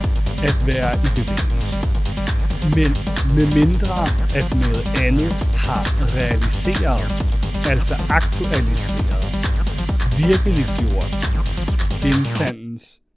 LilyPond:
<<
  \new Staff \with { instrumentName = "Acid bass" } { \clef bass \time 4/4 \key g \minor \tempo 4 = 134 g,16 bes,16 g,16 g16 g,16 g16 g,,16 f16 g16 g,16 g,16 g16 g,16 bes,16 g,16 g16 | g,16 bes,16 g,16 g16 g,16 g16 g,,16 f16 g16 g,16 g,16 g16 g,16 bes,16 g,16 g16 | g,16 bes,16 g,16 g16 g,16 g16 g,,16 f16 g16 g,16 g,16 g16 g,16 bes,16 g,16 g16 | g,16 bes,16 g,16 g16 g,16 g16 g,,16 f16 g16 f,16 g,16 g16 g,16 bes,16 g,16 g16 |
g,16 bes,16 g,16 g16 g,16 g16 g,,16 f16 g16 f,16 g,16 g16 g,16 bes,16 g,16 g16 | g,16 bes,16 g,16 g16 g,16 g16 g,,16 f16 g16 f,16 g,16 g16 g,16 bes,16 g,16 g16 | g,16 bes,16 g,16 g16 g,16 g16 g,,16 f16 g16 f,16 g,16 g16 g,16 bes,16 g,16 g16 | }
  \new Staff \with { instrumentName = "808-style bass" } { \clef bass \time 4/4 \key g \minor r16 g,,16 g,,16 g,,16 r16 g,,16 g,,16 g,,16 r16 g,,16 g,,16 g,,16 r16 g,,16 g,,16 g,,16 | r16 g,,16 g,,16 g,,16 r16 g,,16 g,,16 g,,16 r16 g,,16 g,,16 g,,16 r16 g,,16 g,,16 g,,16 | r16 g,,16 g,,16 g,,16 r16 g,,16 g,,16 g,,16 r16 g,,16 g,,16 g,,16 r16 g,,16 g,,16 g,,16 | r16 g,,16 g,,16 g,,16 r16 g,,16 g,,16 g,,16 r16 g,,16 g,,16 g,,16 r16 g,,16 g,,16 g,,16 |
r16 g,,16 g,,16 g,,16 r16 g,,16 g,,16 g,,16 r16 g,,16 g,,16 g,,16 r16 g,,16 g,,16 g,,16 | r16 g,,16 g,,16 g,,16 r16 g,,16 g,,16 g,,16 r16 g,,16 g,,16 g,,16 r16 g,,16 g,,16 g,,16 | r16 g,,16 g,,16 g,,16 r16 g,,16 g,,16 g,,16 r16 g,,16 g,,16 g,,16 r4 | }
  \new DrumStaff \with { instrumentName = "Drums" } \drummode { \time 4/4 <hh bd cymr>16 hh16 <hho cymr toml>16 hh16 <hc hh bd>16 hh16 <hho cymr>16 <hh toml>16 <hh bd cymr>16 <hc hho>16 <hho cymr>16 hh16 <hc hh bd cymr toml>16 hh16 <hho cymr>16 hh16 | <hh bd cymr>16 <hh toml>16 <hho cymr>16 hh16 <hc hh bd cymr>16 hh16 <hho cymr toml>16 hh16 <hh bd cymr>16 <hc hh>16 <hho cymr>16 <hh toml>16 <hc hh bd cymr>16 hh16 <hho cymr>16 hh16 | <hh bd cymr toml>16 hh16 <hho cymr>16 hh16 <hc hh bd cymr>16 <hh toml>16 <hho cymr>16 hh16 <hh bd cymr>16 <hc hho>16 <hho cymr toml>16 hh16 <hc hh bd cymr>16 hh16 <hho cymr>16 <hh toml>16 | <hh bd cymr>16 hh16 <hho cymr>16 <hh toml>16 <hc hh bd cymr>16 hh16 <hho cymr>16 hh16 <hh bd cymr toml>16 <hc hh>16 <hho cymr>16 hh16 <hc hh bd>16 <hh toml>16 <hho cymr>16 hh16 |
<hh bd cymr>16 hh16 <hho cymr toml>16 hh16 <hc hh bd cymr>16 hh16 <hho cymr>16 <hh toml>16 <hh bd cymr>16 <hc hho>16 <hho cymr>16 hh16 <hc hh bd cymr toml>16 hh16 <hho cymr>16 hh16 | <hh bd cymr>16 <hh toml>16 <hho cymr>16 hh16 <hc hh bd cymr>16 hh16 <hho cymr toml>16 hh16 <hh bd cymr>16 <hc hh>16 <hho cymr>16 <hh toml>16 <hc hh bd cymr>16 hh16 <hho cymr>16 hh16 | <hh bd cymr toml>16 hh16 <hho cymr>16 hh16 <hc hh bd cymr>16 <hh toml>16 <hho cymr>16 hh16 <hh bd cymr>16 <hc hho>16 <hho cymr toml>16 hh16 <hc hh cymr>16 <hh sn>16 <hho cymr sn>16 <hh sn toml>16 | }
>>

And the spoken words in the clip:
at være i bevægelse. Men med mindre at noget andet har realiseret, altså aktualiseret, virkelig gjort genstandens